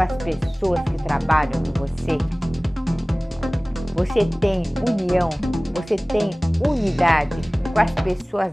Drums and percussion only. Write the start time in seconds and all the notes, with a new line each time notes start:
0.10 closed hi-hat
0.20 open hi-hat
0.32 closed hi-hat
0.42 kick, closed hi-hat
0.54 closed hi-hat
0.64 open hi-hat
0.76 closed hi-hat
0.87 kick, closed hi-hat
0.98 closed hi-hat
1.09 open hi-hat
1.21 closed hi-hat
1.31 kick, closed hi-hat
1.43 closed hi-hat
1.53 open hi-hat
1.65 closed hi-hat
1.76 kick, closed hi-hat
1.87 closed hi-hat
1.98 open hi-hat
2.10 closed hi-hat
2.20 kick, closed hi-hat
2.32 closed hi-hat
2.42 open hi-hat
2.54 closed hi-hat
2.64 kick, closed hi-hat
2.76 closed hi-hat
2.87 open hi-hat
2.99 closed hi-hat
3.09 kick, closed hi-hat
3.21 closed hi-hat
3.31 open hi-hat
3.43 closed hi-hat
3.53 kick, closed hi-hat
3.65 closed hi-hat
3.76 open hi-hat
3.87 closed hi-hat
3.98 kick, closed hi-hat
4.10 closed hi-hat
4.20 open hi-hat
4.32 closed hi-hat
4.42 kick, closed hi-hat
4.54 closed hi-hat
4.64 open hi-hat
4.76 closed hi-hat
4.87 closed hi-hat
4.98 closed hi-hat
5.09 open hi-hat
5.21 closed hi-hat
5.31 closed hi-hat
5.43 closed hi-hat
5.53 open hi-hat
5.65 closed hi-hat
5.76 closed hi-hat
5.87 closed hi-hat
5.98 open hi-hat
6.10 closed hi-hat
6.20 closed hi-hat
6.32 closed hi-hat
6.42 open hi-hat
6.54 closed hi-hat
6.65 kick, cross-stick, closed hi-hat, crash
6.76 closed hi-hat
6.87 open hi-hat
6.99 cross-stick, closed hi-hat
7.09 kick, clap, closed hi-hat
7.21 closed hi-hat
7.31 cross-stick, open hi-hat
7.43 closed hi-hat
7.53 kick, closed hi-hat
7.65 cross-stick, closed hi-hat
7.76 open hi-hat
7.87 closed hi-hat
7.98 kick, cross-stick, clap, closed hi-hat
8.10 closed hi-hat